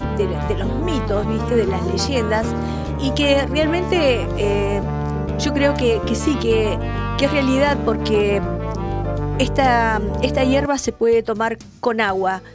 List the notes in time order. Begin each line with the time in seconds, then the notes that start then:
Already playing: G2 G3
0.03 D2 A2 A3 A4
0.19 F#2 F#3
0.33 C3 D3 C4 D4
0.48 G1
0.63 A#2 C3 A#3 C4 A#4
0.78 A2 D3 G3 A3 A4
1.08 G2 D3 G3 D4 F4
1.23 D2 A2 D3 A3 D4 F4
1.39 A#2 A#3
1.53 A#2 A#3 A#4
1.68 E2 A2 A#2 A3 A#3 A#4
1.83 A#2 F3 A#3 F4 A#4
1.98 G2 G3
2.13 A#2 D3 A#3 D4 E4
2.42 D#2 G2 A#2 G3 A#3 A#4
2.73 C#3 C#4 D#4
2.87 D2 D#3 D#4
3.03 D3 D4 D5
3.18 D3 D4 D5
3.48 F3 F4 A4
3.62 D2 A2 D3 A3 D4 D5
3.93 G2 F3 G3 F4 A4
4.07 G1
4.23 D3 F3 D4 F4 D5
4.39 D3 D4
4.53 G3 G4 A#4
4.82 D2 D3 D4 D5
5.13 G3 G4 A#4
5.27 D2 D3 D4
5.43 D3 D4 D5
5.58 D3 D4 D5
5.88 F3 F4 A4
6.03 D2 D3 D4 D5
6.19 A2 A3
6.33 G2 F3 G3 F4 A4
6.48 G1 G2 G3
6.63 A2 D3 A3 D4 D5
6.78 A#2 A#3
6.93 G3 G4 A#4
7.22 D2 G2 D3 G3 D4 D5
7.54 G3 G4 A#4
7.67 D2 D3 D4
7.84 D3 D4 D5
7.99 D3 D4 D5
8.14 E3 E4
8.29 F3 F4 A4
8.43 A1 D3 D4 D5
8.58 A2 A3
8.74 G2 F3 G3 F4 A4
8.88 G1
9.03 D3 F3 D4 F4 D5
9.18 D3 D4
9.34 G3 G4 A#4
9.63 A#1 D3 D4 D5
9.94 G3 G4 A#4
10.07 D2 D3 D4
10.24 D3 D4 D5
10.38 D3 D4 D5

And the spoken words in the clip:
los mitos, ¿viste? De las leyendas. Y que realmente eh, yo creo que, sí, que, es realidad porque esta, esta hierba se puede tomar con agua.